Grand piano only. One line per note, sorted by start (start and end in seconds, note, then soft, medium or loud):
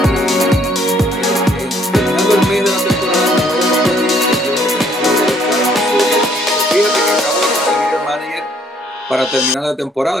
0.00 0.03 F#3 medium
0.00 1.20 F#3 loud
0.00 0.04 A#3 medium
0.00 1.20 A#3 medium
0.00 0.05 C#4 medium
0.00 0.05 F#4 loud
0.05 1.21 C#4 medium
0.05 1.21 F#4 loud
1.93 3.10 F#3 loud
1.93 3.11 B3 medium
1.93 3.11 D#4 medium
1.93 3.11 F#4 loud
3.13 3.82 F#3 medium
3.13 3.82 B3 medium
3.13 3.83 D#4 medium
3.13 3.83 F#4 medium
3.84 5.01 F#3 medium
3.84 5.01 B3 medium
3.84 5.02 D#4 medium
3.84 5.02 F#4 loud
5.03 5.72 F#3 medium
5.03 5.73 B3 medium
5.03 5.73 D#4 medium
5.03 5.73 F#4 medium
5.75 6.91 G#3 loud
5.75 6.92 B3 medium
5.75 6.92 D#4 medium
5.75 6.93 G#4 loud
6.94 7.64 D#4 medium
6.94 7.64 G#4 medium
6.94 7.63 A#4 medium
7.65 8.82 A#3 loud
7.65 8.82 B3 medium
7.65 8.83 D#4 medium
7.65 8.83 G#4 loud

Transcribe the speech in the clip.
Y el, terminando el mes de la temporada me voy a despedir, que en Dios lo tenga en gloria, don Chara Mansur, y él me dice, fíjate que acabo de conseguir el manager para terminar la temporada.